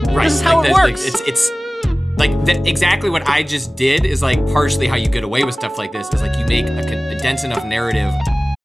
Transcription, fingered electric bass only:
\new Staff \with { instrumentName = "Fingered electric bass" } { \clef bass \time 6/8 \key ges \major \tempo 4. = 56 ees,4 r4. f,,8 | ges,,2 fes,,8 fes,,8 | ges,,4 r4. des,8 | ees,2 des,8 des,8 | }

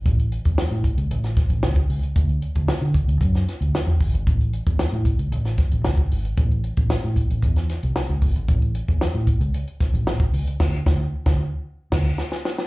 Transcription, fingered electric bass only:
\new Staff \with { instrumentName = "Fingered electric bass" } { \clef bass \time 4/4 \key d \lydian \tempo 4 = 114 a,,8 r16 e,16 r16 a,16 r16 cis,16 a,,8 r16 a,,16 cis,16 r16 cis,16 r16 | d,8 r16 d,16 r16 d16 r16 d,16 fis,8 r16 d,16 r16 e,16 g,,16 gis,,16 | a,,8 r16 e,16 r16 a,16 r16 cis,16 a,,8 r16 a,,16 cis,16 r16 gis,,16 r16 | a,,8 r16 a,,16 r16 a,16 r16 a,,16 e,8 r16 c,16 r16 cis,16 g,,16 gis,,16 |
a,,8 r16 e,16 r16 a,16 r16 cis,16 r8. a,,16 a,,16 r16 cis,16 r16 | d,8 d,8 r16 d,8 r8. d,8 r4 | }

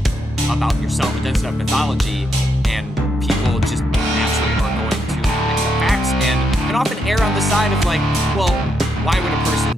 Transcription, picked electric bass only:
\new Staff \with { instrumentName = "Picked electric bass" } { \clef bass \time 6/8 \key c \lydian \tempo 4. = 62 d,,8. d,,16 c,16 d,,8 d,,16 d,,4 | c,4 d,,16 r16 c,8 g,,8 d,,16 c,16 | d,,8. d,,16 c,16 d,,8 d,,16 d,,4 | c,4 d,,16 r8 d,,16 g,,4 |
d,,8. d,,16 c,16 d,,8 d,,16 d,,4 | }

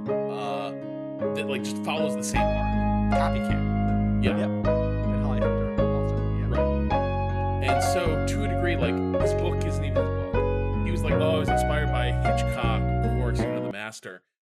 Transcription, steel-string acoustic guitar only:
\new Staff \with { instrumentName = "Steel-string acoustic guitar" } { \clef bass \time 6/8 \key gis \dorian \tempo 4. = 53 << { r8 cis'8 dis'4 dis'4 | r4 b4 b8 dis'8 | r4 b4 b8 dis'8 | r4 cis'4 cis'8 gis'8 |
r4 cis'2 | r4 ais4 ais8 dis'8 | } \\ { cis4. gis,4 gis8 | gis,8 gis4 gis4. | gis,8 gis4 gis4. | fis,8 fis4 fis4. |
fis,8 fis4 fis,8 gis,8 ais,8 | b,8 fis4 fis4. | } >> }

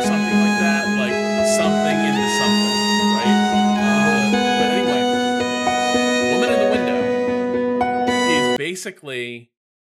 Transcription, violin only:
\new Staff \with { instrumentName = "Violin" } { \time 4/4 \key e \lydian \tempo 4 = 112 gis''2 e''4 fis''8 gis''8 | ais''2 fis''4 gis''4 | fis''4 fis''4 dis''2 | cis''8 b'2 r8 b''4 | }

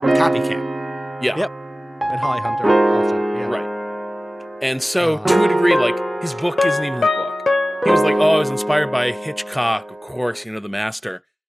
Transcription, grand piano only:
\new Staff \with { instrumentName = "Grand piano" } { \time 6/8 \key aes \mixolydian \tempo 4. = 46 << { r2 r16 aes''16 c'''16 aes''16~ | aes''16 r2 r8. | r2. | r2. | } \\ { <des c' f' ees''>2. | <aes ees' f' ges' bes' c''>2. | <ges f' aes' bes'>2. | <aes ees' ges' c''>2. | } >> }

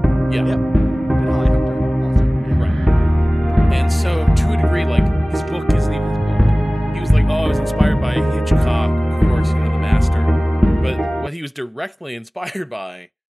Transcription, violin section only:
\new Staff \with { instrumentName = "Violin section" } { \time 4/4 \key ees \major \tempo 4 = 85 r1 | <f' f''>2~ <f' f''>8 <g' g''>4. | <aes' aes''>2~ <aes' aes''>8 <bes' bes''>4. | <c'' c'''>2. <bes' bes''>4 | }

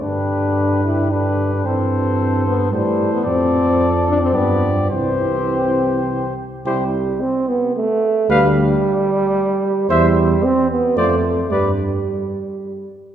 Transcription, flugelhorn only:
\new Staff \with { instrumentName = "Flugelhorn" } { \time 3/4 \key a \dorian \tempo 4 = 111 g'2 g'4 | a'2 a'4 | \key c \major a'2 g'4 | g'2~ g'8 r8 |
g'8 r2 r8 | b'8 r2 r8 | c''8 r4. c''8 r8 | b'8 r2 r8 | }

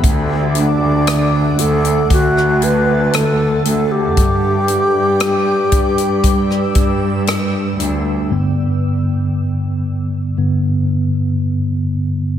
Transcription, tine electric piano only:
\new Staff \with { instrumentName = "Tine electric piano" } { \clef bass \time 4/4 \key g \major \tempo 4 = 58 d8 a8 d8 a8 d8 a8 d8 a8 | g8 d'8 g8 d'8 g8 d'8 g8 d'8 | <g, d b>2 <g, d b>8 r4. | }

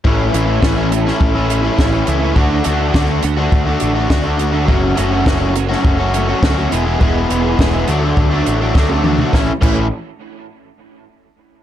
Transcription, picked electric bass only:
\new Staff \with { instrumentName = "Picked electric bass" } { \clef bass \time 4/4 \key a \major \tempo 4 = 103 a,,8 a,,8 a,,4 a,,4 a,,8 cis,8 | d,8 d,8 d,8 d,8 d,8 a,,8 d,4 | fis,,8 fis,,8 fis,,4 fis,,4 d,8 e,,8 | e,,8 e,,8 e,,8 d,8 d,8 a,,8 d,4 |
a,,8 a,,8 r2. | }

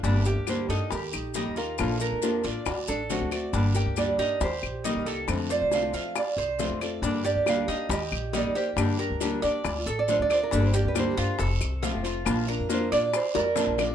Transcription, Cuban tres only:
\new Staff \with { instrumentName = "Cuban tres" } { \time 4/4 \key g \minor \tempo 4 = 138 d'8 g'4 ees'8 g'4 ees'8 f'8~ | f'8 bes'4 d''4 a'4 d''8 | d'8 g'4 ees'8 g'4 ees'8 a'8~ | a'8 c''4 f''4 c''4 d''8 |
d'8 g'4 ees'8 g'4 ees'8 g'8~ | g'8 bes'4 d''4 a'4 d''8 | d'8 g'4 f'8 a'4 f'8 f'8~ | f'8 bes'4 d''4 bes'4 d''8 | }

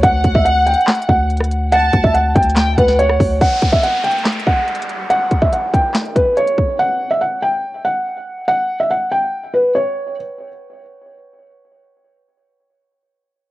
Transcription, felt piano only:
\new Staff \with { instrumentName = "Felt piano" } { \time 4/4 \key d \major \tempo 4 = 142 fis''8. e''16 fis''8 g''4 fis''4. | fis''8. e''16 fis''8 g''4 b'8 cis''4 | fis''8. e''16 fis''8 g''4 fis''4. | fis''8. e''16 fis''8 g''4 b'8 cis''4 |
fis''8. e''16 fis''8 g''4 fis''4. | fis''8. e''16 fis''8 g''4 b'8 cis''4 | r1 | r1 | }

